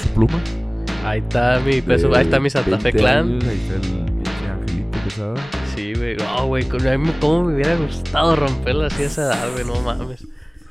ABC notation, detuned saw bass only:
X:1
M:4/4
L:1/16
Q:"Swing 16ths" 1/4=71
K:Am
V:1 name="Detuned saw bass" clef=bass
A,,,8 E,,,2 G,,, z2 A,,,3 | A,,,8 z2 C,, z3 C,,2 | F,,,8 C,,2 _E,,, z2 F,,,3 |]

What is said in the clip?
peso pluma. Ahí está mi peso, ahí está mi Santa Fe 20 Clan. años, ahí está el pinche Angelito Quesada. Sí, güey. Oh, güey, cómo me hubiera gustado romperla así a esa edad, güey, no mames.